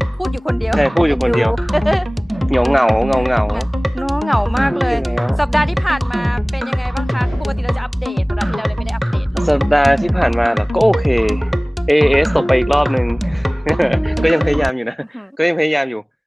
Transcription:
0.01 kick, cross-stick, percussion blips
0.25 A#1 C4, closed hi-hat
0.38 closed hi-hat
0.49 F4, kick
0.62 C#2
0.73 A#1 G#3, closed hi-hat, mid tom, percussion blips
0.86 percussion blips
0.97 A#3, kick, cross-stick
1.10 A#1
1.21 A#1, closed hi-hat
1.34 A#2 C4, cross-stick, percussion blips
1.45 kick
1.58 A#1 F4, percussion blips
1.69 A#1, closed hi-hat, mid tom, percussion blips
1.82 A#1 G#3
1.93 kick, cross-stick
2.06 A#3
2.17 A#1, kick, closed hi-hat
2.30 closed hi-hat, mid tom
2.41 C4, kick
2.54 C#2, percussion blips
2.65 A#1 A#3, closed hi-hat
2.78 percussion blips
2.89 C2 A#3, kick, cross-stick
3.02 G#3
3.13 G#1 C#4, closed hi-hat
3.26 F1, cross-stick
3.37 A#3, kick
3.50 A#1, percussion blips
3.61 A#1, closed hi-hat
3.74 A#1 C4
3.85 kick, cross-stick
3.98 F4
4.09 A#1, closed hi-hat
4.22 G#3, closed hi-hat
4.33 kick, percussion blips
4.46 C#2 A#3
4.57 A#1, closed hi-hat, mid tom, percussion blips
4.69 F4
4.81 C4 F4, kick, cross-stick
4.94 A#1
5.05 A#1 F4, closed hi-hat
5.17 A#2, cross-stick, percussion blips
5.29 G#3, kick
5.41 A#1
5.53 A#1 A#3, closed hi-hat, mid tom
5.66 A#1
5.77 kick, cross-stick
5.90 C4
6.01 A#1, kick, closed hi-hat, percussion blips
6.14 F4, closed hi-hat, mid tom
6.25 kick
6.38 C#2 G#3
6.49 A#1, closed hi-hat
6.62 A#3, percussion blips
6.73 kick, cross-stick
6.86 A#1, percussion blips
6.97 A#1 C4, closed hi-hat
7.10 A#2, cross-stick, zap
7.21 F4, kick
7.34 A#1
7.45 A#1 G#3, closed hi-hat
7.58 A#1
7.69 A#3, kick, cross-stick, percussion blips
7.93 A#1, closed hi-hat
8.06 C4, closed hi-hat
8.17 kick
8.30 C#2 F4
8.41 A#1, closed hi-hat, mid tom, percussion blips
8.54 G#3, percussion blips
8.65 kick, cross-stick
8.78 A#1 A#3
8.89 A#1, closed hi-hat
9.02 A#2, cross-stick, percussion blips
9.13 C4, kick
9.25 A#1
9.37 A#1 F4, closed hi-hat, mid tom, percussion blips
9.50 A#1, closed hi-hat
9.61 G#3, kick, cross-stick
9.85 A#1 A#3, kick, closed hi-hat
9.98 closed hi-hat, mid tom
10.09 kick
10.21 C#2 C4, percussion blips
10.33 A#1, closed hi-hat
10.46 A#3, percussion blips
10.57 kick, cross-stick
10.70 A#3
10.81 A#2, closed hi-hat
10.94 G#1 A#4, cross-stick
11.05 kick
11.18 A#1, percussion blips
11.29 A#1 C4, closed hi-hat
11.42 A#1, cross-stick
11.53 F4, kick, cross-stick
11.77 A#1 F4, closed hi-hat
11.90 closed hi-hat
12.01 A#3, kick, percussion blips
12.14 C#2, cross-stick
12.25 A#1, closed hi-hat, mid tom, percussion blips
12.38 C4 F4
12.49 F4, kick, cross-stick
12.62 A#1 F4
12.73 A#1, cross-stick, closed hi-hat
12.86 A#2 F4, cross-stick, percussion blips
12.97 kick
13.10 A#1 A#3
13.21 A#1, closed hi-hat, mid tom
13.34 A#1
13.45 C4, kick, cross-stick
13.69 A#1 F4, kick, closed hi-hat, percussion blips
13.82 closed hi-hat, mid tom
13.93 D#4 F4, kick
14.06 C#2, cross-stick
14.17 A#1 A#3, closed hi-hat, zap
14.30 percussion blips
14.41 kick, cross-stick
14.54 A#1 C4, percussion blips
14.65 A#1, closed hi-hat

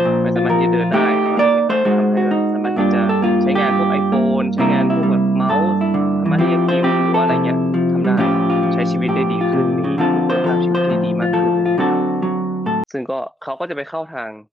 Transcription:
Already playing: F3 D4 C5
0.05 A#2
0.36 F4
0.49 F3 A#4
0.80 F4
0.93 A3 D#4 G4
1.26 D#4
1.37 A#3 D5
1.69 A3 C5
1.85 G#3 D#4 F#4
2.17 F#4
2.31 D#4
2.65 F#4
2.76 G2 A#3 D4 F4 G4
3.09 A4
3.22 A#3 F4
3.55 G4
3.68 G2 F4
4.12 A#3
4.58 C3 G3 A#3 E4 A#4
4.90 E4
5.03 G3
5.49 G2 A4
5.81 E4
5.94 D3
6.26 E3
6.38 F3 C4 E4 G4
6.68 C5
6.83 C4 G4
7.14 A4
7.29 C3 E4
7.74 F3
8.04 G3
8.17 A2 F3 C#4 F4 G4
8.50 F4
8.63 F3
9.08 A2 G4
9.41 F4
9.53 C3
9.84 C#3
9.98 D3 F3 C4 F4 A4
10.30 C5
10.44 F3 A4
10.75 C5
10.90 A2
11.22 F4
11.33 F3 A4
11.66 F4
11.78 D3 F#3 C4 F#4 A4
12.22 F#3
12.66 A2 A4

